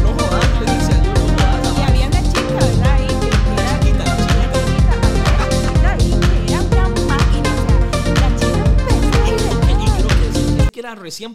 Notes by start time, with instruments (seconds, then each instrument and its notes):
Already playing: ambient pad C3 F3 A#3 D4, synth pluck D5
0.07 synth pluck A#3, closed hi-hat
0.19 analog synth bass F1, synth pluck A#3 D5, open hi-hat, tambourine
0.31 analog synth bass F1, synth stab A#3 D4 F4 C5, synth pluck F4, closed hi-hat, tambourine
0.43 synth pluck A#3, kick, cross-stick, clap, closed hi-hat, tambourine
0.55 synth pluck A#3, closed hi-hat
0.67 analog synth bass F1, synth stab A#3 D4 F4 C5, synth pluck A#3 G5, open hi-hat, tambourine
0.80 analog synth bass F1, synth pluck D#4, closed hi-hat, tambourine
0.91 ambient pad G#3, synth pluck A#3, kick, closed hi-hat, tambourine
1.04 synth pluck G4, closed hi-hat, tambourine
1.16 analog synth bass F1, synth stab A#3 D4 F4 C5, synth pluck A#3, kick, cross-stick, open hi-hat, tambourine
1.28 analog synth bass F1, synth pluck D#4, closed hi-hat, tambourine
1.39 synth pluck A#3 G5, kick, clap, closed hi-hat, tambourine
1.52 synth stab A#3 D4 F4 C5, synth pluck F4, closed hi-hat, tambourine
1.64 analog synth bass F1, synth pluck A#3, open hi-hat, tambourine
1.76 analog synth bass F1, synth pluck A#3, closed hi-hat, tambourine
1.88 synth stab A#3 D4 F4 C5, synth pluck G4, kick, closed hi-hat, tambourine
2.01 closed hi-hat, tambourine
2.12 analog synth bass F1, kick, open hi-hat, tambourine
2.25 analog synth bass F1, closed hi-hat, tambourine
2.36 synth stab A#3 D4 F4 C5, cross-stick, clap, closed hi-hat, tambourine
2.49 closed hi-hat, high tom
2.61 analog synth bass F1, synth stab A#3 D4 F4 C5, open hi-hat, mid tom, tambourine
2.73 analog synth bass F1, closed hi-hat, mid tom, tambourine
2.85 ambient pad F3 F4, synth pluck G#4 C5, kick, closed hi-hat, tambourine
2.97 synth pluck C4, tambourine
3.09 analog synth bass F1, synth stab G#3 C4 F4 C5, synth pluck C4, cross-stick, open hi-hat, tambourine
3.22 analog synth bass F1, synth pluck G#4, closed hi-hat, tambourine
3.33 synth pluck C4, kick, clap, closed hi-hat, tambourine
3.46 synth stab G#3 C4 F4 C5, synth pluck C4, tambourine
3.57 analog synth bass F1, synth pluck G4 D5, cross-stick, open hi-hat, tambourine
3.70 analog synth bass F1, synth pluck C4, closed hi-hat, tambourine
3.82 synth stab G#3 C4 F4 C5, synth pluck G#4, kick, closed hi-hat, tambourine
3.94 synth pluck C4, closed hi-hat
4.06 analog synth bass F1, synth pluck C4 F5, open hi-hat, tambourine
4.18 analog synth bass F1, synth stab G#3 C4 F4 C5, synth pluck G#4, closed hi-hat, tambourine
4.30 synth pluck C4, kick, cross-stick, clap, closed hi-hat, tambourine
4.43 synth pluck C4, closed hi-hat
4.54 analog synth bass F1, synth stab G#3 C4 F4 C5, synth pluck C4 C5, open hi-hat, tambourine
4.67 analog synth bass F1, synth pluck G4, closed hi-hat, tambourine
4.79 synth pluck C4, kick, closed hi-hat, tambourine
4.91 synth pluck A#4, tambourine
5.03 analog synth bass F1, synth stab G#3 C4 F4 C5, synth pluck C4, kick, cross-stick, open hi-hat, tambourine
5.15 analog synth bass F1, synth pluck G4, closed hi-hat, tambourine
5.27 synth pluck C4 D5, kick, clap, closed hi-hat, tambourine
5.39 synth stab G#3 C4 F4 C5, synth pluck G4, tambourine
5.51 analog synth bass F1, synth pluck C4, open hi-hat, tambourine
5.64 analog synth bass F1, synth pluck C4, closed hi-hat, tambourine
5.75 synth stab G#3 C4 F4 C5, synth pluck D#4, kick, closed hi-hat, tambourine
5.88 closed hi-hat
5.99 analog synth bass F1, kick, open hi-hat, tambourine
6.12 analog synth bass F1, synth stab G#3 C4 F4 C5, closed hi-hat, tambourine
6.23 kick, cross-stick, clap, closed hi-hat, tambourine
6.36 closed hi-hat
6.48 analog synth bass F1, synth stab G#3 C4 F4 C5, open hi-hat, tambourine
6.60 analog synth bass F1, closed hi-hat, tambourine
6.72 ambient pad A#3 D4, synth pluck A#4, kick, closed hi-hat, tambourine
6.85 synth pluck A#3, tambourine
6.96 analog synth bass F1, synth pluck A#3, synth stab A#3 D4 F4 C5, cross-stick, open hi-hat, tambourine
7.09 analog synth bass F1, synth pluck A#4, closed hi-hat, tambourine
7.20 synth pluck A#3, kick, clap, closed hi-hat, tambourine
7.33 synth pluck A#3, synth stab A#3 D4 F4 C5, tambourine
7.45 analog synth bass F1, synth pluck G#4 C5, cross-stick, open hi-hat, tambourine
7.57 analog synth bass F1, synth pluck A#3, closed hi-hat, tambourine
7.69 synth stab A#3 D4 F4 C5, synth pluck A#4, kick, closed hi-hat, tambourine
7.81 synth pluck A#3, closed hi-hat
7.93 analog synth bass F1, synth pluck A#3 D5, open hi-hat, tambourine
8.05 analog synth bass F1, synth stab A#3 D4 F4 C5, synth pluck A#4, closed hi-hat, tambourine
8.17 synth pluck A#3, kick, cross-stick, clap, closed hi-hat, tambourine
8.30 synth pluck A#3, closed hi-hat
8.41 analog synth bass F1, synth stab A#3 D4 F4 C5, synth pluck A#3 D5, open hi-hat, tambourine
8.54 analog synth bass F1, synth pluck G#4, closed hi-hat, tambourine
8.66 synth pluck A#3, kick, closed hi-hat, tambourine
8.78 synth pluck C5, tambourine
8.90 analog synth bass F1, synth stab A#3 D4 F4 C5, synth pluck A#3, kick, cross-stick, open hi-hat, tambourine
9.02 analog synth bass F1, synth pluck G#4, closed hi-hat, tambourine
9.14 synth pluck A#3 A#4, kick, clap, closed hi-hat, tambourine
9.27 synth stab A#3 D4 F4 C5, synth pluck A#4, tambourine
9.38 analog synth bass F1, synth pluck A#3, open hi-hat, tambourine
9.51 analog synth bass F1, synth pluck A#3, closed hi-hat, tambourine
9.62 synth stab A#3 D4 F4 C5, synth pluck C5, kick, closed hi-hat, tambourine
9.75 closed hi-hat
9.87 analog synth bass F1, kick, open hi-hat, tambourine
9.99 analog synth bass F1, closed hi-hat, tambourine
10.11 synth stab A#3 D4 F4 C5, kick, cross-stick, clap, closed hi-hat, tambourine
10.23 closed hi-hat, tambourine
10.35 analog synth bass F1, synth stab A#3 D4 F4 C5, open hi-hat, tambourine
10.47 analog synth bass F1, closed hi-hat, tambourine
10.59 ambient pad C3 G#3 F4, synth pluck G#4 C5, kick, closed hi-hat, tambourine